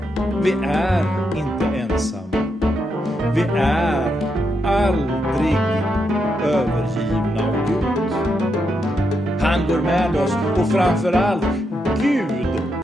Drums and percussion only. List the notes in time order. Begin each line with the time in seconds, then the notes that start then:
0.02 high bongo, high conga
0.16 high bongo, low bongo, high conga
0.31 high bongo, high conga
0.45 high bongo, high conga
0.60 high bongo, high conga
0.74 high bongo, high conga
0.89 high bongo, high conga
1.03 high bongo, high conga
1.17 high bongo, high conga
1.32 high bongo, low bongo, high conga
1.46 high conga
1.60 low bongo, high conga
1.90 low bongo, high conga
2.33 low bongo, high conga
2.62 low bongo, high conga
2.77 high conga
2.91 high conga
3.05 high conga
3.20 high conga
3.35 high conga, low conga
3.49 high conga, low conga
3.63 high conga
3.77 high conga
3.92 high conga
4.06 high conga
4.21 high conga
4.36 high conga
4.51 high conga
4.65 high conga
4.79 high conga
4.94 high conga
5.09 high conga
5.23 high conga
5.38 high conga
5.52 high conga
5.66 high conga, low conga
5.81 high conga
5.95 high conga
6.09 high conga
6.24 high conga
6.39 high conga
6.53 high conga
6.67 high conga
6.82 high conga
6.96 high conga
7.10 high conga
7.24 high conga
7.38 cowbell, high conga
7.53 high conga
7.67 cowbell, high conga
7.82 high conga
7.96 cowbell, high conga, low conga
8.11 high conga, low conga
8.25 cowbell, high conga
8.40 cowbell, high conga
8.54 cowbell, high conga
8.69 high conga
8.83 cowbell, high conga
8.97 cowbell, high conga
9.11 cowbell, high conga
9.26 high conga
9.40 cowbell, high conga
9.55 cowbell, high conga
9.69 cowbell, high conga
9.84 high conga
9.98 cowbell, high conga
10.13 high conga
10.26 cowbell, high conga, low conga
10.41 high conga
10.55 cowbell, high conga
10.70 cowbell, high conga
10.84 cowbell, high conga
11.13 cowbell, high conga
11.42 cowbell, high conga
11.85 cowbell, high conga
12.00 high bongo, high conga
12.15 high bongo, high conga
12.29 high bongo, high conga
12.43 high bongo, high conga
12.58 high bongo, high conga, low conga
12.73 high conga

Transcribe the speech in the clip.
Vi är inte ensamma. Vi är aldrig övergivna av Gud. Han går med oss och framför allt Gud